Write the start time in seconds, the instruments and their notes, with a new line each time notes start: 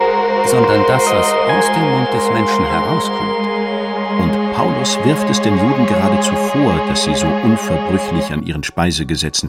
Already playing: string section G#3 F#4 G#4 A#4 C5 F5, pedal steel guitar A#4, synth texture C6
0.64 pedal steel guitar C5
1.07 pedal steel guitar D#5
1.49 pedal steel guitar G#5
3.38 string section G#4
3.51 string section C#5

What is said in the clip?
sondern das, was aus dem Mund des Menschen herauskommt. Und Paulus wirft es den Juden geradezu vor, dass sie so unverbrüchlich an ihren Speisegesetzen